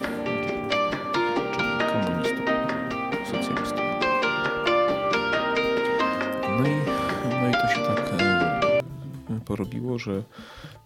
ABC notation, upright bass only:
X:1
M:4/4
L:1/8
Q:1/4=136
K:Gm
V:1 name="Upright bass" clef=bass
G,,3 G,,3 C,,2- | C,,3 C,,3 G,,,2- | G,,,3 D,,3 C,,2- | C,,3 G,,3 G,,2- |
G,,3 D,,3 C,,2 |]